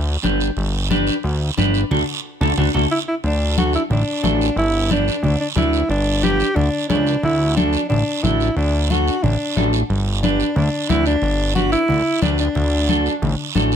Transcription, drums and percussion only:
0.23 high conga, short guiro
0.40 short guiro
0.57 high conga, long guiro
0.91 high conga, short guiro
1.07 short guiro
1.23 high conga, long guiro
1.57 high conga, short guiro
1.74 short guiro
1.91 low conga, long guiro
2.41 low conga, long guiro
2.58 low conga, long guiro
2.74 low conga, long guiro
3.24 high conga, long guiro
3.57 high conga, short guiro
3.73 short guiro
3.91 high conga, low conga, long guiro
4.24 high conga, short guiro
4.41 short guiro
4.57 high conga, long guiro
4.90 high conga, short guiro
5.08 short guiro
5.24 high conga, low conga, long guiro
5.56 high conga, low conga, short guiro
5.73 short guiro
5.90 high conga, long guiro
6.23 high conga, short guiro
6.40 short guiro
6.56 high conga, low conga, long guiro
6.90 high conga, short guiro
7.07 short guiro
7.23 high conga, low conga, long guiro
7.57 high conga, short guiro
7.73 short guiro
7.90 high conga, low conga, long guiro
8.24 high conga, low conga, short guiro
8.40 short guiro
8.57 high conga, long guiro
8.90 high conga, short guiro
9.08 short guiro
9.24 high conga, low conga, long guiro
9.56 high conga, short guiro
9.73 short guiro
9.90 high conga, long guiro
10.23 high conga, short guiro
10.40 short guiro
10.56 high conga, low conga, long guiro
10.89 high conga, low conga, short guiro
11.06 short guiro
11.22 high conga, long guiro
11.55 high conga, short guiro
11.72 short guiro
11.88 high conga, low conga, long guiro
12.22 high conga, short guiro
12.38 short guiro
12.55 high conga, low conga, long guiro
12.89 high conga, short guiro
13.06 short guiro
13.22 high conga, low conga, long guiro
13.55 high conga, short guiro
13.72 short guiro

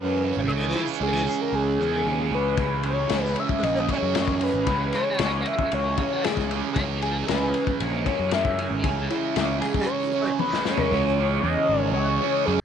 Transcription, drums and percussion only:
2.57 kick, ride
2.83 ride
3.09 snare, ride
3.36 ride
3.49 kick
3.63 ride
3.89 kick, ride
4.15 snare, ride
4.28 kick
4.41 ride
4.67 kick, ride
4.93 snare, ride
5.19 snare, ride
5.46 ride
5.59 kick
5.72 ride
5.98 kick, ride
6.24 snare, ride
6.37 kick, snare
6.51 ride
6.76 kick, ride
7.02 ride
7.28 snare, ride
7.54 ride
7.67 kick
7.80 ride
8.06 kick, ride
8.31 snare, ride
8.45 kick
8.59 ride
8.84 kick, ride
9.10 ride
9.36 snare, ride
9.62 ride
9.74 kick
10.39 high tom
10.53 snare
10.65 snare
10.78 floor tom

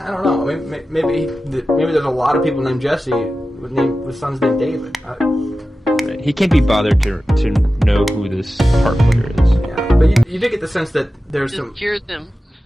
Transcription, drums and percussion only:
4.95 finger snap
5.99 finger snap
6.51 kick
6.91 kick
7.03 finger snap
7.29 kick
7.55 kick
7.82 kick
8.08 finger snap
8.60 kick, crash
9.00 kick
9.12 finger snap
9.38 kick
10.16 finger snap

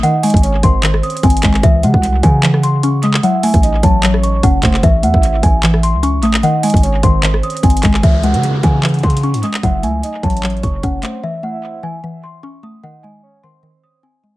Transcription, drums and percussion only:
0.03 closed hi-hat
0.23 closed hi-hat, open hi-hat
0.30 kick, closed hi-hat
0.37 closed hi-hat
0.43 closed hi-hat
0.63 kick, closed hi-hat
0.83 clap, closed hi-hat
0.94 cross-stick
1.03 closed hi-hat
1.10 closed hi-hat
1.17 closed hi-hat
1.23 kick, closed hi-hat
1.30 closed hi-hat
1.37 closed hi-hat
1.43 kick, clap, closed hi-hat
1.54 clap
1.63 kick, closed hi-hat
1.83 closed hi-hat
1.94 kick
2.03 closed hi-hat
2.23 kick, closed hi-hat
2.43 clap, closed hi-hat
2.54 cross-stick
2.63 closed hi-hat
2.83 closed hi-hat
3.03 closed hi-hat
3.14 clap
3.23 closed hi-hat
3.43 closed hi-hat, open hi-hat
3.54 kick, closed hi-hat
3.63 closed hi-hat
3.83 kick, closed hi-hat
4.03 clap, closed hi-hat
4.14 cross-stick
4.24 closed hi-hat
4.43 kick, closed hi-hat
4.63 kick, clap, closed hi-hat
4.74 clap
4.83 kick, closed hi-hat
5.03 closed hi-hat
5.14 kick
5.23 closed hi-hat
5.43 kick, closed hi-hat
5.63 clap, closed hi-hat
5.74 cross-stick
5.83 closed hi-hat
6.03 closed hi-hat
6.23 closed hi-hat
6.34 clap
6.43 closed hi-hat
6.63 closed hi-hat, open hi-hat
6.70 kick, closed hi-hat
6.77 closed hi-hat
6.83 closed hi-hat
7.03 kick, closed hi-hat
7.23 clap, closed hi-hat
7.34 cross-stick
7.43 closed hi-hat
7.50 closed hi-hat
7.57 closed hi-hat
7.63 kick, closed hi-hat
7.70 closed hi-hat
7.77 closed hi-hat
7.83 kick, clap, closed hi-hat
7.94 clap
8.03 kick, closed hi-hat
8.23 closed hi-hat
8.34 closed hi-hat
8.43 closed hi-hat
8.63 kick, closed hi-hat
8.83 clap, closed hi-hat
8.89 closed hi-hat
8.94 closed hi-hat
8.99 closed hi-hat
9.03 kick, closed hi-hat
9.10 closed hi-hat
9.17 closed hi-hat
9.23 closed hi-hat
9.34 closed hi-hat
9.43 closed hi-hat
9.54 clap
9.63 kick, closed hi-hat
9.83 closed hi-hat
10.03 closed hi-hat
10.23 kick, closed hi-hat
10.30 closed hi-hat
10.37 closed hi-hat
10.43 clap, closed hi-hat
10.50 closed hi-hat
10.57 closed hi-hat
10.63 kick, closed hi-hat
10.83 kick, closed hi-hat
11.03 clap, closed hi-hat

